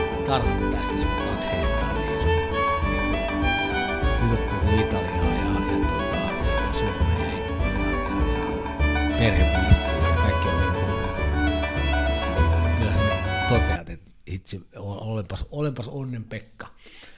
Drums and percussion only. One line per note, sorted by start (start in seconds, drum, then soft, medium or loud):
0.12 bodhran medium
0.28 bodhran medium
0.42 bodhran medium
0.58 bodhran medium
0.72 bodhran medium
0.89 bodhran medium
0.95 bodhran soft
1.02 bodhran medium
1.18 bodhran medium
1.32 bodhran medium
1.48 bodhran medium
1.62 bodhran medium
1.78 bodhran medium
1.91 bodhran medium
2.08 bodhran medium
2.15 bodhran soft
2.21 bodhran medium
2.38 bodhran medium
2.51 bodhran medium
2.68 bodhran medium
2.82 bodhran medium
2.99 bodhran medium
3.12 bodhran medium
3.28 bodhran medium
3.35 bodhran soft
3.42 bodhran medium
3.59 bodhran medium
3.66 bodhran medium
3.72 bodhran medium
4.02 bodhran medium
4.19 bodhran medium
4.32 bodhran medium
4.48 bodhran medium
4.62 bodhran medium
4.78 bodhran medium
4.91 bodhran medium
5.08 bodhran medium
5.22 bodhran medium
5.38 bodhran medium
5.52 bodhran medium
5.69 bodhran medium
5.76 bodhran soft
5.83 bodhran medium
6.12 bodhran medium
6.28 bodhran medium
6.41 bodhran medium
6.58 bodhran medium
6.70 bodhran medium
6.86 bodhran medium
6.93 bodhran soft
7.00 bodhran medium
7.16 bodhran medium
7.29 bodhran medium
7.59 bodhran medium
7.76 bodhran medium
7.90 bodhran medium
8.06 bodhran medium
8.13 bodhran soft
8.19 bodhran medium
8.36 bodhran medium
8.43 bodhran medium
8.49 bodhran medium
8.66 bodhran medium
8.79 bodhran medium
8.95 bodhran medium
9.09 bodhran medium
9.26 bodhran medium
9.38 bodhran loud
9.55 bodhran medium
9.68 bodhran medium
9.85 bodhran medium
9.98 bodhran medium
10.28 bodhran medium
10.45 bodhran medium
10.58 bodhran medium
10.74 bodhran medium
10.88 bodhran medium
11.04 bodhran medium
11.18 bodhran medium
11.34 bodhran medium
11.47 bodhran medium
11.64 bodhran medium
11.76 bodhran medium
11.93 bodhran medium
12.07 bodhran medium
12.23 bodhran medium
12.37 bodhran medium
12.53 bodhran medium
12.66 bodhran medium
12.82 bodhran medium
12.96 bodhran medium
13.12 bodhran medium
13.25 bodhran medium
13.42 bodhran medium
13.56 bodhran medium
13.72 bodhran medium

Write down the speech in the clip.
tarhat tässä, sulla on kaksi hehtaaria, sulla on niin kuin, tytöt puhuu italiaa ja, ja, tota, ja, ja suomea ja enkkuu ja, ja, ja perhe viihtyy ja kaikki on niin kuin, niin kyllä se niin toteat, että itse, olenpas, olenpas onnen Pekka.